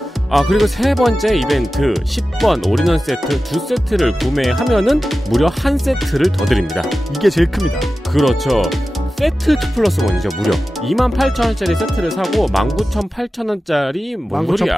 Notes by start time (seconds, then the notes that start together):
Already playing: B3 F#4 A4 C#5
0.15 B1, kick, closed hi-hat
0.38 D5, open hi-hat
0.52 F#1 B4
0.61 kick, snare
0.74 closed hi-hat
0.83 E2, open hi-hat, high bongo
0.97 B3 C#4 D4 A4, closed hi-hat
1.06 B3 C#4 D4 A4, kick, closed hi-hat
1.28 F#1, open hi-hat
1.42 B3 C#4 D4 A4, closed hi-hat
1.51 kick, snare
1.65 closed hi-hat
1.73 B1 B3 C#4 D4 A4, open hi-hat
1.96 C#2 E3 G#4 B4 D#5, kick, closed hi-hat
2.10 cross-stick
2.18 open hi-hat
2.33 G#1 F#5, cross-stick
2.41 kick, snare
2.55 closed hi-hat
2.64 F#2, open hi-hat
2.77 C#4 D#4 E4 B4 G#5, closed hi-hat
2.86 G#1 C#4 D#4 E4 B4 G#5, kick, closed hi-hat
3.09 F#5, open hi-hat
3.23 C#4 D#4 E4 B4 F#5, cross-stick, closed hi-hat, high bongo
3.31 kick, snare
3.45 closed hi-hat
3.54 B3 C#4 D4 F#4 A4 C#5, open hi-hat
3.76 B1, kick, closed hi-hat
3.90 cross-stick
3.99 E5, open hi-hat
4.13 F#1 E5
4.21 kick, snare
4.35 closed hi-hat
4.44 E2 E5, open hi-hat, high bongo
4.58 B3 C#4 D4 A4, closed hi-hat
4.67 B3 C#4 D4 A4, kick, closed hi-hat
4.89 F#1, open hi-hat
5.03 B3 C#4 D4 A4, snare, closed hi-hat
5.12 kick, snare
5.26 closed hi-hat
5.34 B1 B3 C#4 D4 A4, open hi-hat
5.48 closed hi-hat
5.57 C#2 E3 G#4 B4 D#5, kick, closed hi-hat
5.71 cross-stick
5.79 open hi-hat
5.93 G#1 F#5, cross-stick
6.02 kick, snare
6.16 closed hi-hat
6.24 F#2, open hi-hat
6.38 C#4 D#4 E4 B4 G#5, closed hi-hat
6.47 G#1 C#4 D#4 E4 B4 G#5, kick, closed hi-hat
6.70 F#5, open hi-hat
6.84 C#4 D#4 E4 B4 F#5, cross-stick, closed hi-hat, high bongo
6.92 kick, snare
7.06 closed hi-hat
7.15 B3 C#4 D4 F#4 A4 C#5, open hi-hat
7.37 B1, kick, closed hi-hat
7.60 D5, open hi-hat
7.74 F#1 B4
7.82 kick, snare
7.96 closed hi-hat
8.05 E2, open hi-hat, high bongo
8.19 B3 C#4 D4 A4, closed hi-hat
8.27 B3 C#4 D4 A4, kick, closed hi-hat
8.50 F#1, open hi-hat
8.64 B3 C#4 D4 A4, closed hi-hat
8.73 kick, snare
8.87 closed hi-hat
8.95 B1 B3 C#4 D4 A4, open hi-hat
9.18 C#2 E3 G#4 B4 D#5, kick, closed hi-hat
9.32 cross-stick
9.40 open hi-hat
9.54 G#1 F#5, cross-stick
9.63 kick, snare
9.77 closed hi-hat
9.85 F#2, open hi-hat
9.99 C#4 D#4 E4 B4 G#5, closed hi-hat
10.08 G#1 C#4 D#4 E4 B4 G#5, kick, closed hi-hat
10.30 F#5, open hi-hat
10.44 C#4 D#4 E4 B4 F#5, cross-stick, closed hi-hat, high bongo
10.53 kick, snare
10.67 closed hi-hat
10.76 B3 C#4 D4 F#4 A4 C#5, open hi-hat
10.98 B1, kick, closed hi-hat
11.12 cross-stick, high bongo
11.21 E5, open hi-hat
11.35 F#1 E5, cross-stick
11.43 kick, snare
11.57 closed hi-hat
11.66 E2 E5, open hi-hat, high bongo
11.80 B3 C#4 D4 A4, closed hi-hat
11.88 B3 C#4 D4 A4, kick, closed hi-hat
12.11 open hi-hat, high bongo
12.25 B3 C#4 D4 A4, snare, closed hi-hat
12.34 kick, snare
12.47 B1, closed hi-hat
12.56 A1 C#4 D#4 E4 B4, open hi-hat
12.70 F#1, closed hi-hat
12.79 C#2 E3 G#4 B4 D#5, kick, closed hi-hat, crash
12.93 cross-stick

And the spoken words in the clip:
아 그리고 세 번째 이벤트 10번 올인원 세트 두 세트를 구매하면은 무려 한 세트를 더 드립니다. 이게 제일 큽니다. 그렇죠. 세트 2 플러스 1이죠, 무려. 28,000원짜리 세트를 사고 19,800원짜리 뭔 소리야.